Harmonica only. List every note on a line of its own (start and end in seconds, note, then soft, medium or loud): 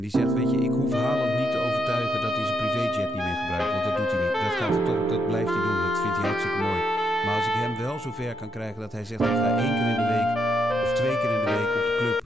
0.94 3.15 D#5 loud
3.20 3.55 G#5 medium
3.59 3.68 G#4 soft
3.59 3.66 C5 soft
3.59 3.98 D#5 medium
3.96 4.31 C5 medium
4.34 4.69 A4 medium
5.48 6.19 F4 medium
6.24 6.30 C4 soft
6.24 6.31 D#4 soft
6.24 6.62 G4 medium
6.61 6.95 A4 medium
6.97 7.68 A4 medium
9.23 9.30 A#4 medium
9.23 9.32 D5 medium
9.23 9.61 F5 medium
9.60 9.95 G5 medium
9.98 10.32 F5 medium
10.36 10.74 D5 medium
10.72 11.11 C5 medium
11.09 11.44 D5 medium
11.47 11.55 D#4 medium
11.47 11.54 G4 medium
11.47 12.20 A#4 medium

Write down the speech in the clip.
Die zegt, weet je, ik hoef Haaland niet te overtuigen... dat hij zijn privéjet niet meer gebruikt. Want dat doet hij niet. Dat gaat hij toch, dat blijft hij doen. Dat vindt hij hartstikke mooi. Maar als ik hem wel zover kan krijgen dat hij zegt... ik ga één keer in de week of twee keer in de week op de club...